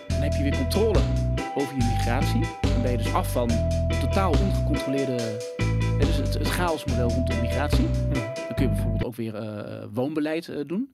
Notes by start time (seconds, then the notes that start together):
Already playing: D5
0.10 E1 E5, closed hi-hat
0.32 closed hi-hat
0.52 E4 G4 B4, closed hi-hat
0.74 E4 G4 B4, closed hi-hat
0.95 B1, kick, snare, closed hi-hat
1.16 closed hi-hat
1.37 E4 G4 B4 G5, closed hi-hat
1.58 E4 G4 B4, closed hi-hat
1.79 G1 G5, closed hi-hat
2.02 closed hi-hat
2.21 A1 E4 G4 B4, closed hi-hat
2.42 E4 G4 B4, closed hi-hat
2.64 G1 D5, kick, snare, closed hi-hat
2.86 closed hi-hat
3.05 E4 G4 B4, closed hi-hat
3.28 closed hi-hat
3.49 E1 E5, closed hi-hat
3.71 closed hi-hat
3.90 E4 G4 B4, closed hi-hat
4.11 E4 G4 B4, closed hi-hat
4.33 B1, kick, snare, closed hi-hat
4.54 closed hi-hat
4.74 E4 G4 B4 E5, closed hi-hat
4.85 D5
4.92 E5
4.96 E4 G4 B4, closed hi-hat
5.18 B4, closed hi-hat
5.40 closed hi-hat
5.59 A1 E4 G4 B4, closed hi-hat
5.81 E4 G4 B4, closed hi-hat
6.02 G1 D5, kick, snare, closed hi-hat
6.25 closed hi-hat
6.45 E4 G4 B4, snare, closed hi-hat
6.67 closed hi-hat
6.88 E1 E5, closed hi-hat
7.09 closed hi-hat
7.30 E4 G4 B4 D5, closed hi-hat
7.39 E5
7.48 E4 G4 B4 D5, closed hi-hat
7.73 B1, kick, snare, closed hi-hat
7.94 closed hi-hat
8.15 E4 G4 B4 E5, closed hi-hat
8.36 E4 G4 B4, closed hi-hat
8.57 G1, high tom
8.78 high tom